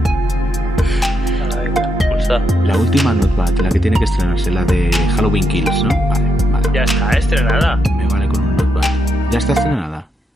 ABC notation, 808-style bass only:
X:1
M:4/4
L:1/8
Q:1/4=123
K:Fdor
V:1 name="808-style bass" clef=bass
F,,,3 F,,,4- F,,, | F,,,2 F,,3 F,,,2 F,, | G,,,3 G,,,4- G,,, | G,,,2 G,,,3 G,,,2 B,,, |
C,,3 C,,4- C,, |]